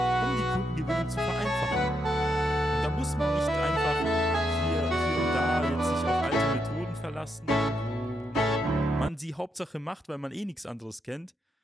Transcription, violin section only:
0.00 0.55 B4 medium
0.87 1.00 C#5 soft
1.17 1.43 E5 medium
1.44 1.71 A5 medium
1.72 1.85 F#5 medium
2.02 2.84 F#5 soft
3.20 3.45 B4 soft
3.50 3.74 B4 medium
3.75 4.01 F#5 medium
4.05 4.31 E5 medium
4.34 4.79 E5 medium
4.85 4.90 E5 soft
4.91 5.58 D5 medium
5.63 5.69 C#5 medium
5.76 6.03 B4 medium
6.04 6.18 D5 medium
6.18 6.25 C#5 soft
6.32 6.51 A4 medium
6.32 6.51 C#5 medium
6.32 6.52 E5 medium
7.48 7.68 A4 medium
7.48 7.67 C#5 medium
7.48 7.67 E5 medium
8.35 8.54 A4 medium
8.35 8.54 C#5 medium
8.35 8.54 E5 medium

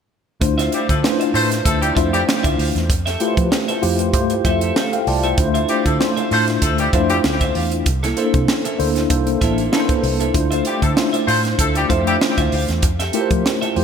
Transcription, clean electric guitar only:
0.41 muted clean electric guitar stroke soft
0.58 0.71 F4 medium
0.58 0.71 C5 medium
0.58 0.73 E5 medium
0.72 0.86 F4 medium
0.72 0.87 C5 medium
0.72 0.87 F5 medium
0.88 muted clean electric guitar stroke soft
1.03 muted clean electric guitar stroke soft
1.20 1.33 F4 medium
1.20 1.33 C5 medium
1.20 1.34 E5 medium
1.34 muted clean electric guitar stroke soft
1.51 muted clean electric guitar stroke soft
1.82 muted clean electric guitar stroke soft
1.95 2.14 F4 medium
1.95 2.12 C5 medium
1.95 2.11 E5 medium
2.13 muted clean electric guitar stroke soft
2.27 muted clean electric guitar stroke soft
2.43 2.57 F4 medium
2.43 2.58 C5 medium
2.43 2.59 E5 medium
2.58 2.72 F4 medium
2.58 2.73 C5 medium
2.58 2.73 F5 medium
2.75 muted clean electric guitar stroke soft
2.90 muted clean electric guitar stroke soft
3.06 3.19 G4 medium
3.06 3.20 A4 medium
3.06 3.20 E5 medium
3.20 3.34 G4 medium
3.20 3.35 A4 medium
3.20 3.35 E5 medium
3.37 muted clean electric guitar stroke soft
3.51 muted clean electric guitar stroke soft
3.68 3.82 G4 medium
3.68 3.82 A4 medium
3.68 3.83 E5 medium
3.83 muted clean electric guitar stroke soft
3.99 muted clean electric guitar stroke soft
4.14 muted clean electric guitar stroke soft
4.31 muted clean electric guitar stroke soft
4.45 4.62 G4 medium
4.45 4.61 A4 medium
4.45 4.60 E5 medium
4.62 4.74 G4 soft
4.62 4.74 A4 medium
4.62 4.73 E5 medium
4.76 4.94 G4 medium
4.76 4.93 A4 medium
4.76 4.92 E5 medium
4.93 muted clean electric guitar stroke soft
5.07 muted clean electric guitar stroke soft
5.24 5.36 G4 medium
5.24 5.36 A4 medium
5.24 5.35 E5 medium
5.38 muted clean electric guitar stroke soft
5.54 5.68 F4 medium
5.54 5.69 C5 medium
5.54 5.70 E5 medium
5.69 5.83 F4 medium
5.69 5.83 C5 medium
5.69 5.84 F5 medium
6.01 muted clean electric guitar stroke soft
6.17 6.30 F4 medium
6.17 6.30 C5 medium
6.17 6.31 E5 medium
6.31 muted clean electric guitar stroke soft
6.48 muted clean electric guitar stroke soft
6.79 muted clean electric guitar stroke soft
6.93 7.11 F4 medium
6.93 7.10 C5 medium
6.93 7.09 E5 medium
7.10 muted clean electric guitar stroke soft
7.25 muted clean electric guitar stroke soft
7.41 7.54 F4 medium
7.41 7.55 C5 medium
7.41 7.56 E5 medium
7.55 7.69 F4 medium
7.55 7.69 C5 medium
7.55 7.70 F5 medium
7.72 muted clean electric guitar stroke medium
7.87 muted clean electric guitar stroke soft
8.03 8.17 A#3 medium
8.03 8.17 E4 medium
8.03 8.18 A4 medium
8.18 8.31 A#3 medium
8.18 8.32 E4 medium
8.18 8.32 A4 medium
8.35 muted clean electric guitar stroke soft
8.49 muted clean electric guitar stroke soft
8.65 8.78 A#3 medium
8.65 8.78 E4 medium
8.65 8.79 A4 medium
8.79 muted clean electric guitar stroke soft
8.96 muted clean electric guitar stroke medium
9.10 muted clean electric guitar stroke soft
9.27 muted clean electric guitar stroke soft
9.41 9.59 A#3 medium
9.41 9.58 E4 medium
9.41 9.57 A4 medium
9.59 9.71 A#3 medium
9.59 9.71 E4 medium
9.59 9.70 A4 medium
9.72 9.90 A#3 medium
9.72 9.89 E4 medium
9.72 9.88 A4 medium
9.90 muted clean electric guitar stroke soft
10.03 muted clean electric guitar stroke soft
10.20 10.33 A#3 medium
10.20 10.32 E4 medium
10.20 10.32 A4 medium
10.34 muted clean electric guitar stroke soft
10.51 10.64 F4 medium
10.51 10.65 C5 medium
10.51 10.66 E5 medium
10.65 10.79 F4 medium
10.65 10.80 C5 medium
10.65 10.80 F5 medium
10.82 muted clean electric guitar stroke soft
10.96 muted clean electric guitar stroke soft
11.13 11.26 F4 medium
11.13 11.27 C5 medium
11.13 11.27 E5 medium
11.28 muted clean electric guitar stroke soft
11.44 muted clean electric guitar stroke soft
11.75 muted clean electric guitar stroke soft
11.89 12.07 F4 medium
11.89 12.06 C5 medium
11.89 12.05 E5 medium
12.07 muted clean electric guitar stroke soft
12.21 muted clean electric guitar stroke soft
12.38 12.51 F4 medium
12.38 12.52 C5 medium
12.38 12.53 E5 medium
12.52 12.66 F4 medium
12.52 12.66 C5 medium
12.52 12.67 F5 medium
12.69 muted clean electric guitar stroke medium
12.83 muted clean electric guitar stroke soft
13.00 13.13 G4 medium
13.00 13.13 A4 medium
13.00 13.14 E5 medium
13.14 13.28 G4 medium
13.14 13.28 A4 medium
13.14 13.29 E5 medium
13.31 muted clean electric guitar stroke soft
13.45 muted clean electric guitar stroke soft
13.62 13.75 G4 medium
13.62 13.75 A4 medium
13.62 13.76 E5 medium
13.76 muted clean electric guitar stroke soft

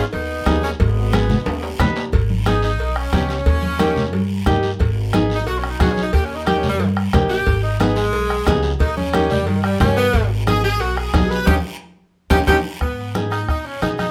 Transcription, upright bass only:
0.13 0.40 D#2 medium
0.47 0.73 D#2 loud
0.80 1.33 G#1 loud
1.46 1.73 D#2 loud
1.80 2.07 D#2 medium
2.13 2.79 G#1 medium
2.79 3.06 B1 loud
3.13 3.40 C#2 medium
3.46 4.13 D#2 medium
4.13 4.40 G2 loud
4.46 4.73 G2 medium
4.80 5.47 G#1 loud
5.47 5.74 B1 loud
5.80 6.07 B1 loud
6.13 6.80 D#2 loud
6.80 7.07 G2 medium
7.13 7.40 A#1 medium
7.47 8.13 G#1 medium
8.13 8.40 B1 loud
8.47 8.73 C#2 loud
8.80 9.47 D#2 loud
9.47 9.74 G2 loud
9.81 10.07 G2 loud
10.14 10.80 G#1 loud
10.80 11.07 B1 loud
11.14 11.41 B1 medium
11.47 11.60 D#2 loud
12.31 12.43 D#2 loud
12.48 12.60 D#2 loud
12.81 13.48 G#2 medium
13.48 13.75 B2 medium
13.82 14.09 B2 medium

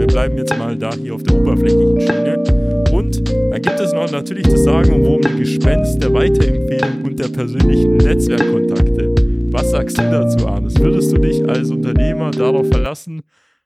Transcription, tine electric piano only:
0.00 1.24 D#3 medium
0.00 1.24 A#3 medium
0.00 1.25 C4 medium
0.00 1.26 D4 soft
0.00 1.27 G4 medium
1.27 4.39 F3 medium
1.27 4.40 A#3 medium
1.27 4.41 C4 medium
1.32 4.42 D4 medium
1.32 4.43 A#4 medium
4.43 7.55 D#3 medium
4.43 7.56 A#3 medium
4.43 7.57 C4 medium
4.47 7.58 D4 medium
4.47 7.58 G4 medium
7.58 10.71 F3 medium
7.58 10.72 A#3 medium
7.58 10.73 C4 medium
7.63 10.73 D4 medium
7.63 10.74 F4 medium
10.74 10.83 D3 soft
10.74 12.86 A#3 soft
10.74 12.86 C4 soft
10.79 12.86 D#3 medium
10.79 12.86 D4 medium
10.79 12.86 G4 medium

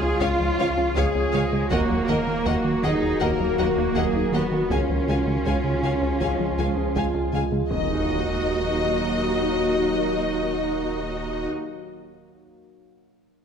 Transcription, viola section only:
0.00 0.93 F4 medium
0.96 1.71 G#4 medium
1.70 2.08 F#4 medium
2.08 2.46 A#4 medium
2.46 2.84 F#4 medium
2.83 3.21 G#4 medium
3.21 3.58 A#4 medium
3.58 3.96 F#4 medium
3.96 4.34 G#4 medium
4.34 4.71 F#4 medium
4.72 7.30 F4 medium
7.72 11.48 F#4 medium

